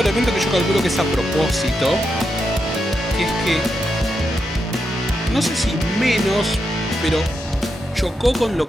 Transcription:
<<
  \new Staff \with { instrumentName = "Lead electric guitar" } { \time 4/4 \key a \major \tempo 4 = 167 a'2. cis''8. cis''16~ | cis''8 e''4 g''8 fis''8 e''4 cis''8 | cis''8 a'4 cis''4 cis''4 r8 | r1 |
r1 | r1 | }
  \new Staff \with { instrumentName = "Analog synth pad" } { \time 4/4 \key a \major <fis cis' fis' a'>1 | <a e' b' cis''>1~ | <a e' b' cis''>1 | r1 |
r1 | r1 | }
  \new Staff \with { instrumentName = "Distorted electric guitar" } { \clef bass \time 4/4 \key a \major <fis, cis fis>1 | <a, e a>1 | <a, e a>1 | <a, e a>8 <a, e>8 <b, fis b>4 <a, e a>8 <a, e>8 <e b e'>8 <a, e>8 |
<a, e a>2. <e b e'>4 | r1 | }
  \new Staff \with { instrumentName = "Distorted electric guitar" } { \clef bass \time 4/4 \key a \major <fis, cis fis>4. <fis, cis fis>2~ <fis, cis fis>8 | <a, e a>4. <a, e a>2~ <a, e a>8 | <a, e a>4. <a, e a>2~ <a, e a>8 | <a, e a>8 <a, e>8 <b, fis b>4 <a, e a>8 <a, e>8 <e b e'>8 <a, e>8 |
<a, e a>2. <e b e'>4 | r1 | }
  \new Staff \with { instrumentName = "Picked electric bass" } { \clef bass \time 4/4 \key a \major fis,,8 fis,8 fis,,8 a,,8 e,,8 fis,,8 fis,8 cis,8 | a,,8 a,,8 e,,8 e,8 a,,4 e,,8 g,8 | a,,8 a,8 a,,8 cis,8 g,,8 a,,8 a,8 e,8 | a,,8 a,,8 b,,4 a,,8 a,,8 e,8 a,,8 |
a,,2. e,4 | fis,,8 fis,,8 fis,,8 fis,,8 fis,,8 fis,,8 fis,,8 fis,,8 | }
  \new DrumStaff \with { instrumentName = "Drums" } \drummode { \time 4/4 <bd cymr>8 <bd cymr>8 cymr8 cymr8 <cymr sn>8 cymr8 <bd cymr>8 cymr8 | <bd cymr>8 <bd cymr>8 cymr8 cymr8 <cymr sn>8 cymr8 <bd cymr>8 cymr8 | <bd cymr>8 <bd cymr>8 cymr8 cymr8 <cymr sn>8 cymr8 <bd sn>8 tomfh8 | <bd rb>8 bd8 <rb sn>4 <bd rb>8 bd8 <rb sn>8 bd8 |
<bd rb>4 <rb sn>4 <bd rb>4 sn8 tomfh8 | <cymc bd>8. bd16 <hho sn>4 <hho bd>8. bd16 <hho sn>4 | }
>>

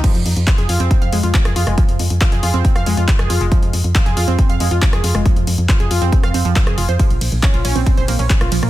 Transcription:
<<
  \new Staff \with { instrumentName = "Synth pluck" } { \time 4/4 \key f \minor \tempo 4 = 138 f16 r8. f'16 aes'16 f'16 c'16 r16 f''16 aes16 f'16 r16 aes'16 f'16 aes16 | f16 r8. f'16 aes'16 f'16 c'16 c'16 f''16 aes16 f'16 r16 aes'16 f'16 aes16 | f16 r8. f'16 aes'16 f'16 c'16 r16 f''16 aes16 f'16 r16 aes'16 f'16 aes16 | r4 f'16 aes'16 f'16 c'16 c'16 f''16 c'16 f16 f16 aes'16 f'16 c''16 |
f16 r8. des'16 f'16 des'16 c'16 c'16 c''16 bes16 des'16 r16 f'16 f16 bes16 | }
  \new Staff \with { instrumentName = "FM bass" } { \clef bass \time 4/4 \key f \minor r16 f,16 f,16 f,16 r16 f,16 f,16 f,16 r16 f,16 f,16 f,16 r16 f,16 f,16 f,,16 | r16 f,16 f,16 f,16 r16 f,16 f,16 f,16 r16 f,16 f,16 f,16 r16 f,16 f,16 f,,16 | r16 f,16 f,16 f,16 r16 f,16 f,16 f,16 r16 f,16 f,16 f,16 r16 f,16 f,16 f,,16 | r16 f,16 f,16 f,16 r16 f,16 f,16 f,16 r16 f,16 f,16 f,16 r16 f,16 f,,16 f,16 |
r16 bes,,16 bes,,16 bes,,16 r16 bes,,16 bes,,16 bes,,16 r16 bes,,16 bes,,16 bes,,16 r16 bes,,16 bes,,16 bes,16 | }
  \new DrumStaff \with { instrumentName = "Drums" } \drummode { \time 4/4 <cymc hh bd>16 hh16 hho16 hh16 <hc hh bd>16 hh16 hho16 hh16 <hh bd>16 hh16 hho16 hh16 <hc hh bd>16 <hh ss>16 hho16 <hh ss>16 | <hh bd>16 hh16 hho16 hh16 <hc hh bd>16 hh16 hho16 hh16 <hh bd>16 <hh ss>16 hho16 hh16 <hc hh bd>16 <hh ss>16 hho16 hh16 | <hh bd>16 hh16 hho16 hh16 <hc hh bd>16 hh16 hho16 hh16 <hh bd>16 hh16 hho16 hh16 <hc hh bd>16 <hh ss>16 hho16 <hh ss>16 | <hh bd>16 hh16 hho16 hh16 <hc hh bd>16 hh16 hho16 hh16 <hh bd>16 <hh ss>16 hho16 hh16 <hc hh bd>16 <hh ss>16 hho16 hh16 |
<hh bd cymr>16 hh16 <hho cymr>16 hh16 <hc hh bd cymr>16 hh16 <hho cymr>16 hh16 <hh bd cymr>16 hh16 <hho cymr>16 hh16 <hc hh bd cymr>16 <hh ss>16 <hho cymr>16 <hh ss>16 | }
>>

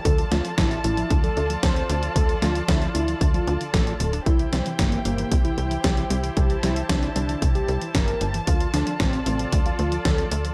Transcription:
<<
  \new Staff \with { instrumentName = "String section" } { \time 4/4 \key d \minor \tempo 4 = 114 << { a''1~ | a''1 | g''1 | a''1~ |
a''1 | } \\ { <f' a' d''>1~ | <f' a' d''>1 | <e' g' c''>1~ | <e' g' c''>1 |
<f' a' d''>1 | } >> }
  \new Staff \with { instrumentName = "Analog synth lead" } { \time 4/4 \key d \minor a'16 r16 f'16 r16 e'16 r16 e'8 r16 a'8 r16 c''8. r16 | a'16 r16 f'16 r16 e'16 r16 e'8 r16 f'8 r16 a'8. r16 | e'16 r16 c'16 r16 bes16 r16 bes8 r16 e'8 r16 g'8. r16 | g'16 r16 e'16 r16 d'16 r16 d'8 r16 g'8 r16 bes'8. r16 |
f'16 r16 d'16 r16 c'16 r16 c'8 r16 f'8 r16 a'8. r16 | }
  \new Staff \with { instrumentName = "Synth arpeggio sound" } { \clef bass \time 4/4 \key d \minor d16 f16 a16 f16 d16 f16 a16 f16 d16 f16 a16 f16 d16 f16 a16 f16 | d16 f16 a16 f16 d16 f16 a16 f16 d16 f16 d16 d16 d16 d''16 a16 d'16 | c16 e16 g16 e16 c16 e16 g16 e16 c16 e16 g16 e16 c16 e16 g16 e16 | c16 e16 g16 e16 c16 e16 g16 e16 c16 e16 g16 e16 c16 e16 g16 e16 |
d16 f16 a16 f16 d16 f16 a16 f16 d16 f16 a16 f16 d16 f16 a16 f16 | }
  \new Staff \with { instrumentName = "Analog synth bass" } { \clef bass \time 4/4 \key d \minor d,8 d,8 a,,8 a,,8 d,8 d,8 d,8 d,8 | d,8 d,8 d,8 d,8 d,8 d,8 a,,8 d,,8 | c,8 c,8 g,,8 g,,8 c,8 c,8 c,8 c,8 | c,8 c,8 c,8 c,8 c,8 c,8 g,,8 g,,8 |
d,8 d,8 a,,8 a,,8 d,8 d,8 d,8 d,8 | }
  \new DrumStaff \with { instrumentName = "Drums" } \drummode { \time 4/4 <hh bd>16 hh16 <hh sn>16 hh16 <hh bd sn>16 hh16 hh16 hh16 <hh bd>16 hh16 hh16 hh16 <hh bd sn>16 hh16 hh16 hh16 | <hh bd>16 hh16 <hh sn>16 hh16 <hh bd sn>16 hh16 hh16 hh16 <hh bd>16 hh16 hh16 hh16 <hh bd sn>16 hh16 hh16 hh16 | <hh bd>16 hh16 <hh sn>16 hh16 <hh bd sn>16 hh16 hh16 hh16 <hh bd>16 hh16 hh16 hh16 <hh bd sn>16 hh16 hh16 hh16 | <hh bd>16 hh16 <hh sn>16 hh16 <hh bd sn>16 hh16 hh16 hh16 <hh bd>16 hh16 hh16 hh16 <hh bd sn>16 hh16 hh16 hh16 |
<hh bd>16 hh16 <hh sn>16 hh16 <hh bd sn>16 hh16 hh16 hh16 <hh bd>16 hh16 hh16 hh16 <hh bd sn>16 hh16 hh16 hh16 | }
>>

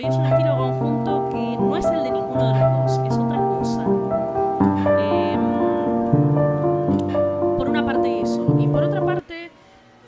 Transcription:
\new Staff \with { instrumentName = "Grand piano" } { \time 3/4 \key c \mixolydian \tempo 4 = 78 << { \tuplet 3/2 { r8 e''4 } r2 | r2. | \tuplet 3/2 { r8 d''4 } r2 | r2. | } \\ { \tuplet 3/2 { c4 g'8 bes8 g'8 bes8 g8 e''8 g'8 } | \tuplet 3/2 { c8 e''8 g'8 bes8 g'8 bes8 g8 e''8 g'8 } | \tuplet 3/2 { g,4 f'8 bes8 f'8 bes8 d8 d''8 f'8 } | \tuplet 3/2 { g,8 d''8 f'8 bes8 f'8 bes8 d8 d''8 f'8 } | } >> }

